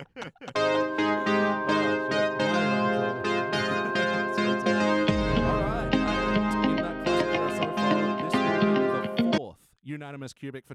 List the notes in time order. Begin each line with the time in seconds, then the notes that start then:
0.55 C3 G#3 D#4 C5
0.98 G#3 D#4 G#4
1.26 G#3 D#4 G4
1.68 G#3 D#4 C5
2.11 G#3 D#4 D#5
2.39 G#3 D#4 C5
2.53 G#3 F4 C5
3.24 G#3 F4 C5
3.52 G#3 F4 D#5
3.95 G#3 F4 C5
4.37 G#3 F4 C5
4.66 G#3 F4 C5
4.80 G#3 D#4 C5
5.08 C3 D#3 G#3 D#4 C5, impact
5.37 A#3
5.51 muted clean electric guitar stroke
5.93 G#3 C4 D#4 C5
6.07 G#3 D#4 C5
6.36 G#3
6.50 muted clean electric guitar stroke
6.64 C4
6.78 D#4
7.06 C3 F3 G#3 F4 C5, muted clean electric guitar stroke
7.20 D#4
7.35 F4
7.49 muted clean electric guitar stroke
7.63 F4
7.77 G#3 F4 C5
7.91 D#4
8.20 muted clean electric guitar stroke
8.33 G#3 C4 F4 G4
8.48 muted clean electric guitar stroke
8.62 G#3
8.76 C4
9.04 muted clean electric guitar stroke
9.19 A#3
9.33 C#3 F3 G#3 D#4 C#5